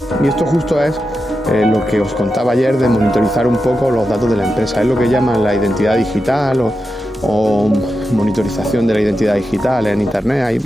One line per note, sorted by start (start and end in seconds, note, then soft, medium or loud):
0.00 0.11 G#1 medium
0.00 0.12 D#4 medium
0.00 0.10 B4 medium
0.00 0.12 D#5 medium
0.10 1.41 B1 medium
0.10 0.37 B4 medium
0.28 0.55 G#5 medium
0.35 0.61 D#4 medium
0.45 0.71 B4 medium
0.62 0.88 D#4 soft
0.79 1.05 B4 medium
0.97 1.22 G#5 medium
1.12 1.38 B4 medium
1.29 1.45 D#4 medium
1.46 2.80 G#1 medium
1.46 1.72 C5 medium
1.62 1.89 F#5 medium
1.69 1.94 D#4 medium
1.80 2.06 C5 medium
1.96 2.23 D#4 medium
2.14 2.42 C5 medium
2.31 2.59 F#5 medium
2.48 2.76 C5 medium
2.66 2.83 D#4 medium
2.83 4.20 C#2 medium
2.83 3.11 B4 medium
3.01 3.28 F5 medium
3.06 3.33 D#4 medium
3.18 3.46 B4 medium
3.35 3.63 D#4 medium
3.53 3.81 B4 medium
3.70 3.99 F5 medium
3.88 4.16 B4 medium
4.06 4.24 D#4 medium
4.24 4.94 D#2 medium
4.24 4.53 A#4 medium
4.42 4.70 F#5 medium
4.48 4.77 D#4 medium
4.60 4.89 A#4 medium
4.78 4.96 D#4 medium
4.96 5.69 C#2 medium
4.96 5.25 B4 medium
5.14 5.44 G#5 medium
5.34 5.64 B4 medium
5.51 5.70 F4 medium
5.70 7.19 F#2 medium
5.70 6.01 A#4 medium
5.90 6.20 F#5 medium
5.96 6.37 C#4 soft
6.09 6.39 A#4 soft
6.28 6.58 F#4 soft
6.46 6.77 A#4 medium
6.64 6.96 F#5 medium
6.85 7.16 A#4 medium
7.04 7.23 F#4 soft
7.22 8.62 F#2 medium
7.22 7.62 C#5 soft
7.46 7.85 C#3 soft
7.46 7.85 F#4 soft
7.71 8.10 C#4 soft
7.71 8.09 C#5 soft
7.95 8.33 F#4 soft
8.18 8.56 A#5 medium
8.41 8.65 C#3 soft
8.41 8.65 F#4 soft
8.65 10.02 A#1 medium
8.65 9.03 C#5 soft
8.89 9.27 A#2 soft
8.89 9.27 F#4 soft
9.13 9.50 C#4 soft
9.13 9.50 C#5 soft
9.35 9.73 F#4 soft
9.58 9.97 A#5 medium
9.82 10.06 A#2 soft
9.82 10.06 F#4 soft
10.06 10.12 G#1 medium
10.06 10.12 D#5 medium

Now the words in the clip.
Y esto justo es eh, lo que os contaba ayer de monitorizar un poco los datos de la empresa. Es lo que llaman la identidad digital o, monitorización de la identidad digital en Internet.